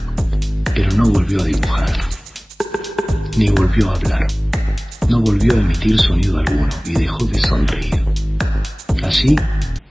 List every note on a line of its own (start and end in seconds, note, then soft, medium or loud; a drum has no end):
0.00 0.27 D#1 medium
0.18 kick loud
0.18 cabasa medium
0.32 0.63 G#1 medium
0.42 open hi-hat medium
0.66 finger snap medium
0.66 kick loud
0.66 cabasa medium
0.81 1.11 G#1 medium
0.91 open hi-hat medium
1.05 cabasa soft
1.15 1.48 G#1 loud
1.15 kick loud
1.15 cabasa medium
1.29 cabasa soft
1.39 open hi-hat medium
1.53 1.89 G#1 loud
1.53 cabasa soft
1.63 finger snap loud
1.63 kick loud
1.63 cabasa medium
1.77 cabasa soft
1.87 2.12 D#1 loud
1.87 kick medium
1.87 open hi-hat medium
2.02 cabasa soft
2.12 cabasa medium
2.26 cabasa soft
2.36 open hi-hat medium
2.50 cabasa soft
2.60 cross-stick medium
2.60 cabasa medium
2.74 cross-stick medium
2.74 cabasa soft
2.84 open hi-hat medium
2.99 cross-stick medium
2.99 cabasa soft
3.08 3.42 G#1 loud
3.08 kick loud
3.08 cabasa medium
3.33 open hi-hat loud
3.47 3.82 G#1 loud
3.47 cabasa soft
3.57 finger snap loud
3.57 kick loud
3.57 cabasa medium
3.81 4.14 D#1 loud
3.81 open hi-hat medium
3.95 open hi-hat soft
4.05 kick loud
4.05 cabasa medium
4.19 4.50 G#1 medium
4.29 open hi-hat medium
4.53 finger snap medium
4.53 kick loud
4.53 cabasa medium
4.68 4.75 G#1 medium
4.78 open hi-hat medium
4.92 cabasa soft
5.02 5.35 G#1 loud
5.02 kick loud
5.02 cabasa medium
5.26 open hi-hat loud
5.40 5.76 G#1 loud
5.40 cabasa soft
5.50 finger snap loud
5.50 kick loud
5.50 cabasa medium
5.74 6.08 D#1 medium
5.74 open hi-hat medium
5.89 open hi-hat soft
5.99 kick loud
5.99 cabasa medium
6.13 6.43 G#1 medium
6.23 open hi-hat medium
6.47 finger snap medium
6.47 kick loud
6.47 cabasa medium
6.61 6.69 G#1 medium
6.71 open hi-hat loud
6.85 cabasa soft
6.95 7.29 G#1 loud
6.95 kick loud
6.95 cabasa medium
7.20 open hi-hat medium
7.34 7.70 G#1 loud
7.34 cabasa soft
7.44 finger snap loud
7.44 kick loud
7.44 cabasa medium
7.68 8.01 D#1 loud
7.68 open hi-hat medium
7.82 open hi-hat soft
7.92 kick loud
7.92 cabasa medium
8.06 8.37 G#1 loud
8.16 open hi-hat loud
8.41 finger snap medium
8.41 kick loud
8.41 cabasa medium
8.55 8.62 G#1 medium
8.65 open hi-hat loud
8.79 cabasa soft
8.89 9.22 G#1 loud
8.89 kick loud
8.89 cabasa medium
9.03 cabasa soft
9.13 open hi-hat loud
9.27 9.63 G#1 loud
9.27 cabasa soft
9.37 finger snap loud
9.37 kick loud
9.37 cabasa medium
9.62 9.79 D#1 loud
9.62 open hi-hat medium
9.76 open hi-hat soft